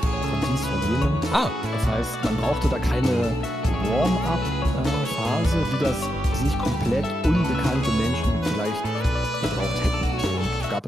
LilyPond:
<<
  \new Staff \with { instrumentName = "Clean electric guitar" } { \time 9/8 \key a \major \tempo 4. = 100 a'16 cis''16 a'16 e''16 cis''16 gis'16 cis''16 b'16 a'16 gis'16 cis''8 r16 b'16 gis'8 a'16 d''16~ | d''16 d''16 b'16 d''16 e''16 d''16 cis''16 b'8 a'16 fis'16 fis'16 a'16 gis'16 a'8 e''8 | a'16 cis''16 a'16 e''16 cis''16 gis'16 cis''16 b'16 a'16 gis'16 cis''8 r16 b'16 gis'8 a'16 d''16~ | d''16 d''16 b'16 d''16 e''16 d''16 cis''16 b'8 a'16 g'16 g'16 b'16 g'16 a'8 e''8 |
a'16 cis''16 a'16 e''16 cis''16 gis'16 cis''16 b'16 a'16 gis'16 cis''8 r16 b'16 gis'8 a'16 d''16~ | d''16 d''16 b'16 d''16 e''16 d''16 cis''16 b'8 a'16 fis'16 fis'16 a'16 gis'16 a'8 e''8 | }
  \new Staff \with { instrumentName = "Trumpet" } { \time 9/8 \key a \major gis'4. b'4 r8 a'8 fis'8 e'8 | fis'4 a'2 r4 fis'8 | gis'4. b'4 r8 a'8 cis''8 gis'8 | b'4 g'2 r4 a'8 |
b'4. cis''4 r8 b'8 gis'8 a'8 | b'4. d''4 r8 cis''8 a'8 fis'8 | }
  \new Staff \with { instrumentName = "Clean electric guitar" } { \time 9/8 \key a \major << { r8 cis'4 e'4 cis'8 e'8 cis'4 | r8 a4 d'4 a8 d'8 a4~ | a8 a4 e'4 a8 e'8 a4 | r8 b4 e'4 b8 cis'16 e'16 a16 b8. |
r8 cis'4 e'4 cis'8 e'8 cis'4 | r8 a4 d'4 a8 d'8 a4 | } \\ { <a, e>4 e4 e2 a,8 | b,4 fis4 fis2 b,8 | a,4 fis4 fis2 a,8 | g,4 g4 g2 g,8 |
a,4 e4 e2 a,8 | b,4 fis4 fis2 b,8 | } >> }
  \new Staff \with { instrumentName = "Picked electric bass" } { \clef bass \time 9/8 \key a \major a,,8 cis,4. e,8 e,16 e,8 r8. a,8 | b,,8 r8 a,,16 b,,8 b,,4~ b,,16 fis,8 b,,8 r8 | a,,8 b,,4. cis,8 cis,16 cis,8 r8. a,8 | g,,8 r8 e,,16 g,,8 g,,4~ g,,16 d,8 g,,8 r8 |
a,,8 cis,4. e,8 e,16 e,8 r8. a,8 | b,,8 r8 a,,16 b,,8 b,,4~ b,,16 fis,8 b,,8 r8 | }
  \new DrumStaff \with { instrumentName = "Drums" } \drummode { \time 9/8 <cymc bd>8 hh8 <hh sn>8 hh8 hh8 <hh bd>8 <hh sn>8 hh8 <hh sn>8 | <hh bd>8 <hh sn>8 <hh sn>8 hh8 <hh bd sn>8 <hh bd>8 <hh sn>8 <hh sn>8 <hh sn>8 | <hh bd>8 hh8 <hh sn>8 hh8 hh8 <hh bd sn>8 <hh sn>8 <hh sn>8 <hh sn>8 | <hh bd>8 <hh sn>8 <hh sn>8 hh8 <hh bd sn>8 <hh bd sn>8 <hh sn>8 <hh sn>8 hh8 |
<hh bd>8 <hh sn>8 <hh sn>8 <hh sn>8 hh8 <hh bd>8 <hh sn>8 <hh sn>8 hh8 | <hh bd>8 hh8 <hh sn>8 hh8 <hh bd sn>8 <hh bd sn>8 <hh sn>8 hh8 hh8 | }
>>